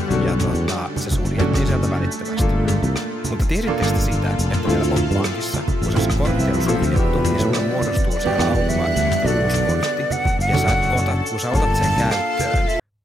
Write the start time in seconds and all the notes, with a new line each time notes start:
0.08 B1 A3 C#4 D4 F#4, cabasa
0.13 A4
0.40 mid tom, cabasa
0.53 E2, high conga, cabasa
0.68 cross-stick, cabasa
0.96 low conga, cabasa
1.11 kick, low conga, cabasa
1.25 F#1, cabasa
1.38 C#4 D4 F#4 A4, mid tom, high conga, low conga
1.52 C#4 D4 F#4 A4, kick, cross-stick, cabasa
1.68 mid tom, cabasa
1.83 cabasa
2.11 A#2 F4 A4, cabasa
2.25 cabasa
2.37 G1 A#3 D4 F4, kick, cabasa
2.42 A4
2.68 mid tom, cabasa
2.82 C2, high conga, cabasa
2.96 cross-stick, cabasa
3.24 low conga, cabasa
3.40 kick, cabasa
3.55 cabasa
3.67 A#3 D4 F4 A4, high conga
3.80 G1 A#3 D4 F4, cross-stick, cabasa
3.85 A4
3.97 kick, cabasa
4.12 cabasa
4.39 F1, cabasa
4.54 mid tom, cabasa
4.65 D2 C3 F3 C4 E4 F4 E5
4.69 A4, cabasa
4.83 cabasa
4.96 mid tom, cabasa
5.11 G2, high conga, cabasa
5.24 cross-stick, cabasa
5.41 cabasa
5.54 low conga, cabasa
5.68 kick, low conga, cabasa
5.82 A1, cabasa
5.95 C4 E4 F4 A4, mid tom, high conga, low conga, cabasa
6.10 kick, cross-stick, cabasa
6.24 C4 E4 F4 B4, mid tom, cabasa
6.39 C2, cabasa
6.54 cabasa
6.66 A1 C4 E4 F4 A4, cabasa
6.82 D2, cabasa
6.90 B3 C5
6.95 E2 D3 G3 D4 F#4 G4 B4 F#5, kick, cabasa
7.24 mid tom, cabasa
7.39 A2, high conga, cabasa
7.53 D5, cross-stick, cabasa
7.82 low conga, cabasa
7.97 kick, cabasa
8.11 D5, cabasa
8.24 B3 D4 F#4 G4, high conga
8.36 E2 B3 D4 F#4, cross-stick
8.41 G4, cabasa
8.54 kick, cabasa
8.69 E5, cabasa
8.96 D2, cabasa
9.11 mid tom, cabasa
9.22 B1 B3 D4 F#4 A4 D5
9.27 A4, cabasa
9.54 mid tom, cabasa
9.67 E2, high conga, cabasa
9.83 cross-stick, cabasa
10.10 F#5, low conga, cabasa
10.25 kick, low conga, cabasa
10.39 F#1 F#5, cabasa
10.53 C#4 D4 F#4 A4, mid tom, high conga, low conga
10.67 C#4 D4 F#4 A4, kick, cross-stick, cabasa
10.82 mid tom, cabasa
10.97 cabasa
11.25 A#2 F4, cabasa
11.40 cabasa
11.51 G1 A#3 D4 F4 A5, kick, cabasa
11.56 A4
11.83 mid tom, cabasa
11.96 C2, high conga, cabasa
12.11 F5, cross-stick, cabasa
12.39 low conga, cabasa
12.54 kick, cabasa
12.68 E5, cabasa